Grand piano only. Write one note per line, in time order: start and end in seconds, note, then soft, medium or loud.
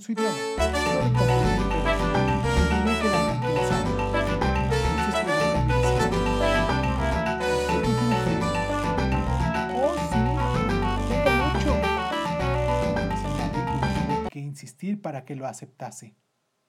0.57 0.81 F#3 medium
0.57 0.81 F#4 medium
0.57 0.81 F#5 medium
0.86 1.09 A3 medium
0.86 1.09 A4 medium
0.86 1.09 A5 medium
1.14 1.26 B3 medium
1.14 1.26 B4 medium
1.14 1.26 B5 medium
1.29 1.52 F#3 medium
1.29 1.52 F#4 loud
1.29 1.52 F#5 loud
1.57 1.80 B3 medium
1.57 1.80 B4 medium
1.57 1.81 B5 medium
1.85 1.97 D4 medium
1.85 1.97 D5 medium
1.85 1.97 D6 medium
2.00 2.11 B3 medium
2.00 2.11 B4 medium
2.00 2.12 B5 medium
2.14 2.37 G3 loud
2.14 2.38 G4 medium
2.14 2.38 G5 loud
2.43 2.66 A#3 medium
2.43 2.66 A#4 medium
2.43 2.66 A#5 medium
2.71 2.83 F#4 medium
2.71 2.83 F#5 medium
2.71 2.83 F#6 medium
2.85 3.09 F#3 medium
2.85 3.09 F#4 medium
2.85 3.09 F#5 medium
3.14 3.37 A3 medium
3.14 3.37 A4 medium
3.14 3.37 A5 medium
3.42 3.54 B3 medium
3.42 3.54 B4 medium
3.42 3.54 B5 medium
3.56 3.80 F#3 loud
3.56 3.80 F#4 loud
3.56 3.80 F#5 loud
3.85 4.08 B3 medium
3.85 4.08 B4 medium
3.85 4.08 B5 medium
4.14 4.25 D4 medium
4.14 4.25 D5 medium
4.14 4.25 D6 medium
4.27 4.39 B3 medium
4.27 4.39 B4 medium
4.27 4.39 B5 medium
4.41 4.65 G3 loud
4.41 4.65 G4 medium
4.41 4.65 G5 medium
4.69 4.93 A#3 medium
4.69 4.93 A#4 medium
4.69 4.93 A#5 medium
4.98 5.10 F#4 medium
4.98 5.10 F#5 medium
4.98 5.10 F#6 medium
5.12 5.36 F#3 medium
5.12 5.36 F#4 medium
5.12 5.36 F#5 medium
5.41 5.64 A3 medium
5.41 5.64 A4 medium
5.41 5.64 A5 medium
5.69 5.81 B3 medium
5.69 5.81 B4 medium
5.69 5.81 B5 medium
5.84 6.07 F#3 medium
5.84 6.07 F#4 medium
5.84 6.07 F#5 loud
6.12 6.36 B3 medium
6.12 6.36 B4 medium
6.12 6.36 B5 medium
6.40 6.52 D4 medium
6.40 6.52 D5 medium
6.40 6.52 D6 medium
6.54 6.66 B3 medium
6.54 6.67 B4 medium
6.54 6.67 B5 medium
6.69 6.92 G3 medium
6.69 6.92 G4 medium
6.69 6.93 G5 loud
6.98 7.21 A#3 medium
6.98 7.21 A#4 medium
6.98 7.21 A#5 medium
7.26 7.38 F#4 medium
7.26 7.38 F#5 medium
7.26 7.38 F#6 medium
7.40 7.64 F#3 medium
7.40 7.64 F#4 medium
7.40 7.64 F#5 medium
7.69 7.92 A3 medium
7.69 7.92 A4 medium
7.69 7.92 A5 medium
7.97 8.09 B3 medium
7.97 8.09 B4 medium
7.97 8.09 B5 medium
8.11 8.35 F#3 loud
8.11 8.35 F#4 loud
8.11 8.35 F#5 loud
8.40 8.64 B3 medium
8.40 8.64 B4 medium
8.40 8.64 B5 medium
8.69 8.81 D4 medium
8.69 8.81 D5 medium
8.69 8.81 D6 medium
8.84 8.95 B3 medium
8.84 8.95 B4 medium
8.84 8.95 B5 medium
8.98 9.21 G3 medium
8.98 9.21 G4 medium
8.98 9.21 G5 medium
9.26 9.49 A#3 medium
9.26 9.50 A#4 medium
9.26 9.50 A#5 medium
9.55 9.66 F#4 medium
9.55 9.66 F#5 medium
9.55 9.66 F#6 medium
9.69 9.81 F#3 medium
9.69 9.81 F#4 medium
9.69 9.81 F#5 medium
9.83 10.06 D4 medium
9.83 10.06 D5 medium
9.83 10.07 D6 medium
10.11 10.35 F#3 loud
10.11 10.35 F#4 medium
10.11 10.35 F#5 medium
10.40 10.63 B3 medium
10.40 10.63 B4 medium
10.40 10.64 B5 medium
10.69 10.92 G4 medium
10.69 10.92 G5 medium
10.69 10.92 G6 medium
10.97 11.20 D4 medium
10.97 11.20 D5 medium
10.97 11.21 D6 medium
11.26 11.49 A#3 medium
11.26 11.49 A#4 medium
11.26 11.49 A#5 medium
11.54 11.78 G3 medium
11.54 11.78 G4 loud
11.54 11.78 G5 medium
11.82 11.94 A3 medium
11.82 11.94 A4 medium
11.82 11.94 A5 medium
11.96 12.08 F#3 medium
11.96 12.08 F#4 medium
11.96 12.08 F#5 medium
12.11 12.34 D4 medium
12.11 12.34 D5 medium
12.11 12.35 D6 medium
12.39 12.62 F#3 medium
12.39 12.63 F#4 medium
12.39 12.63 F#5 medium
12.67 12.91 B3 medium
12.67 12.91 B4 medium
12.67 12.91 B5 medium
12.96 13.20 G4 medium
12.96 13.20 G5 medium
12.96 13.20 G6 medium
13.24 13.48 D4 medium
13.24 13.48 D5 medium
13.24 13.48 D6 medium
13.54 13.77 A#3 medium
13.54 13.77 A#4 medium
13.54 13.77 A#5 medium
13.82 14.05 G3 medium
13.82 14.05 G4 medium
13.82 14.06 G5 loud
14.10 14.22 A3 medium
14.10 14.22 A4 medium
14.10 14.22 A5 medium
14.25 14.29 F#3 medium
14.25 14.29 F#4 medium
14.25 14.29 F#5 medium